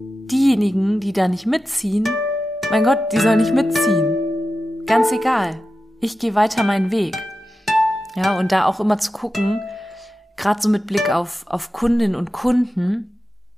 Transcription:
Already playing: A2 A4
2.05 D5
2.63 D5
3.16 E3 E5
3.75 D5
4.88 B4
6.58 G5
7.13 G5
7.68 A5
8.24 G5
9.35 E5
10.97 D5

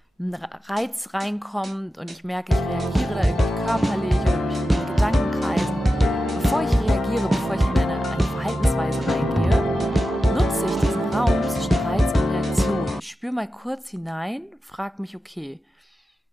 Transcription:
0.77 closed hi-hat
1.20 closed hi-hat
1.64 closed hi-hat
2.08 closed hi-hat
2.50 F1 F3 A3 E4 F4 G4 C5 E5 G5 A5, kick, closed hi-hat
2.80 closed hi-hat
2.95 G1 G5, kick, snare, closed hi-hat
3.23 F5, kick, closed hi-hat
3.38 A1 A2 A3 C#4 E4 G4 C#5 E5, kick, closed hi-hat
3.68 closed hi-hat
3.75 snare
3.82 C#2 A5, snare, closed hi-hat
4.11 C#2 G5, kick, closed hi-hat
4.25 D2 D3 C4 D4 E4 F4 C5 D5 C6, kick, closed hi-hat
4.55 closed hi-hat
4.70 E2 F5, kick, snare, closed hi-hat
4.98 A5, kick, closed hi-hat
5.12 D2 D3 F#3 C4 D4 F#4 A4 C5 D5 F#5 A5, kick, closed hi-hat
5.42 C6, closed hi-hat
5.57 C2 A5, snare, closed hi-hat
5.86 C#2 F#5, kick, closed hi-hat
6.01 D2 D3 G3 A#3 F4 G4 A4 F5 G5, kick, closed hi-hat
6.29 closed hi-hat
6.44 A#1 A#3 G4 A4 F5, kick, snare, closed hi-hat
6.72 kick, closed hi-hat
6.87 C2 C3 C4 E4 G4 A#4 C5 E5 A#5, kick, closed hi-hat
7.17 A5, closed hi-hat
7.31 A1 A#5, snare, closed hi-hat
7.60 B1 C6, kick, closed hi-hat
7.74 C2 C3 F3 A3 C4 F4 A4 F5 A5 C6, kick, closed hi-hat
8.04 F6, closed hi-hat
8.20 D2 D6, kick, snare, closed hi-hat
8.48 C6, closed hi-hat
8.63 C2 C3 E3 A#3 C4 G4 A#4 E5 G5 A#5, kick, closed hi-hat
8.92 closed hi-hat
9.00 snare
9.07 A1 C4 G4 A#4 E5, snare
9.22 high tom
9.36 mid tom
9.44 floor tom
9.50 F1 G3 A3 C4 E4 F4 G4 C5 E5 G5 A5, kick, closed hi-hat
9.80 A1, closed hi-hat
9.95 C2 A3 F4 G4 E5, kick, snare, closed hi-hat
10.23 A3 F4 G4 A4, kick, closed hi-hat
10.39 A1 A2 G3 A3 C#4 E4 G4 A4 C#5, kick, closed hi-hat
10.68 closed hi-hat
10.76 snare
10.83 C#2 A3 E4 G4 C#5, kick, snare, closed hi-hat
11.12 C#2 A3 C4 F4, closed hi-hat
11.27 D2 D3 F3 C4 E4 F4 C5 D5 E5 C6, kick, closed hi-hat
11.41 snare
11.55 C2, closed hi-hat
11.70 A1 C4 E4 F4 F5, kick, snare, closed hi-hat
11.98 C4 E4 F4 D5, kick, closed hi-hat
12.14 D2 D3 F#3 A3 C4 D4 E4 F#4 C5 F#5 A5 C6, kick, closed hi-hat
12.43 closed hi-hat
12.58 C2 A3 D4 F#4 C5, kick, snare, closed hi-hat
12.87 C#2, closed hi-hat

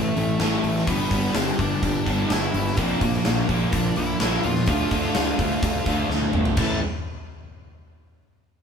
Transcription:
Already playing: A2 E3 A3 C4 E4 A4
0.16 A1 A2 E3 C4 E4 A4, open hi-hat
0.40 A1 A2 E3 A3 C4 E4 A4, snare, open hi-hat
0.64 A1 A2 E3 C4 E4 A4, open hi-hat
0.76 snare
0.87 G1 G2 D3 G3 B3 D4 G4 B4, kick, open hi-hat
1.11 G1 G2 D3 G3 B3 D4 G4, kick, open hi-hat
1.24 snare
1.34 G1 G2 D3 G3 B3 C4 D4 G4 C5, snare, open hi-hat
1.58 G1 G2 D3 G3 B3 D4 G4 D5, kick, open hi-hat
1.81 G1 G2 D3 G3 B3 D4 G4, kick, open hi-hat
2.05 G1 G2 D3 G3 B3 D4 G4, kick, open hi-hat
2.29 G1 G2 D3 G3 B3 D4 E4 G4 E5, snare, open hi-hat
2.54 G1 G2 D3 G3 B3 D4 G4, open hi-hat
2.67 snare
2.77 A#1 A#2 D3 F3 A#3 C4 D4 F4 C5, kick, open hi-hat
3.01 A#1 A#2 F3 A#3 D4 F4 A#4, kick, open hi-hat
3.13 snare
3.25 A#1 A#2 D3 F3 A#3 D4 F4, snare, open hi-hat
3.49 A#1 A#2 F3 A#3 D4 F4, kick, open hi-hat
3.72 A#1 A#2 D3 F3 A#3 D4 F4 D5, kick, open hi-hat
3.96 A#1 A#2 D3 F3 A#3 D4 E4 E5, open hi-hat
4.20 A#1 A#2 D3 F3 A#3 D4, snare, open hi-hat
4.24 F4
4.43 E2 A#2 F3 D4 F4 F5, open hi-hat
4.47 A#3
4.55 snare
4.66 D2 D3 A3 F4 F5, kick, open hi-hat
4.71 D4 F4
4.91 D2 D3 D4 F4, kick, open hi-hat
4.95 A3
5.03 snare
5.15 D2 D3 A3 D4 F4, snare, open hi-hat
5.38 D2 D3 D4 F4, kick, open hi-hat
5.43 A3
5.62 D2 D3 A3 D4 F4, kick, open hi-hat
5.86 D2 D3 A3 D4 F4, kick, open hi-hat
6.08 D2 D3 A3 D4, snare
6.13 F4
6.21 high tom
6.32 G1 D3 D4 F4, mid tom
6.36 A3
6.45 floor tom
6.57 A1 A2 E3 A3 C4 E4 A5, kick, crash

